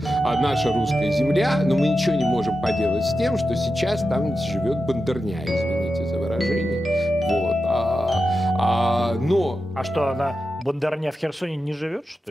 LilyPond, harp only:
<<
  \new Staff \with { instrumentName = "Harp" } { \time 3/4 \key e \dorian \tempo 4 = 68 r2. | r4. g''16 fis''16 e''4 | r2. | r2 e''16 fis''16 a''8 | }
  \new Staff \with { instrumentName = "Harp" } { \clef bass \time 3/4 \key e \dorian d,8 a,8 d8 fis4. | e,8 b,8 e8 g4. | e,4 <g e' fis'>2 | fis,4 <a cis' fis'>2 | }
>>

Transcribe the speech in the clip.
а наша русская земля, но мы ничего не можем поделать с тем, что сейчас там живет бандерня, извините за выражение. Вот. А, а, но... А что, она бандерня в Херсоне не живет, что ли?